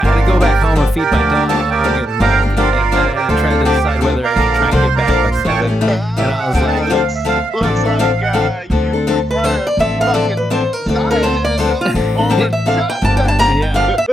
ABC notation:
X:1
M:3/4
L:1/16
Q:"Swing" 1/4=166
K:Dm
V:1 name="Accordion"
[FBdf]4 [GBdg]2 [Aa]2 z2 [GBdg]2- | [GBdg]4 [Aa]2 [GBdg]4 [Aa]2 | [Bfgb]2 z2 [FBdf]6 [GBdg]2 | [Fcdf]4 [Gg]2 [Adfa]2 z2 [Bdfb]2- |
[Bdfb]4 [cc']2 [Bdfb]4 [cc']2 | [^cga^c']2 z6 e2 ^f2 | (3g2 a2 g2 f2 e2 f2 e2 | d2 e2 f2 ^f2 =f2 z2 |
z12 | z12 | z12 | z12 |
z12 |]
V:2 name="Steel-string acoustic guitar"
z12 | z12 | z12 | z12 |
z12 | z12 | z12 | z12 |
z6 =B2 c2 d2 | e2 f2 d2 =B2 c2 _B2 | A2 B2 c2 d2 c2 F2 | z6 e2 f2 g2 |
(3a2 g2 a2 b2 g2 f2 e2 |]
V:3 name="Steel-string acoustic guitar"
[D,F,B,DG]2 [B,DG]2 [D,F,B,DG] z3 [D,F,B,DG] z3 | [D,F,B,DG]2 [B,DG]2 [D,F,B,DG] z3 [D,F,B,DG] z3 | [D,F,B,DG]2 [B,DG]2 [D,F,B,DG] z3 [D,F,B,DG] z3 | [D,F,CDA]2 [CDA]2 [D,F,CDA] z3 [D,F,CDA] z3 |
[D,F,B,DA]2 [B,DA]2 [D,F,B,DA] z3 [D,F,B,DA] z3 | [^C,E,A,^CG]2 [A,CG]2 [C,E,A,CG] z3 [C,E,A,CG] z3 | [D,F,CDA]2 [CDA]2 [D,F,CDA] z3 [D,F,CDA] z3 | [D,F,CDA]2 [CDA]2 [D,F,CDA] z3 [D,F,CDA] z3 |
[D,F,CDA]2 [CDA]2 [D,F,CDA] z3 [D,F,CDA] z3 | [D,F,CDA]2 [CDA]2 [D,F,CDA] z3 [D,F,CDA] z3 | [D,F,CDA]2 [CDA]2 [D,F,CDA] z3 [D,F,CDA] z3 | [D,F,CDA]2 [CDA]2 [D,F,CDA] z3 [D,F,CDA] z3 |
[D,F,B,DG]2 [B,DG]2 [D,F,B,DG] z3 [D,F,B,DG] z3 |]
V:4 name="Upright bass" clef=bass
G,,,12 | D,,12 | G,,,12 | D,,12 |
B,,,4 C,,4 B,,,4 | A,,,12 | D,,12 | A,,,12 |
D,,12 | A,,,12 | D,,12 | A,,,12 |
G,,,12 |]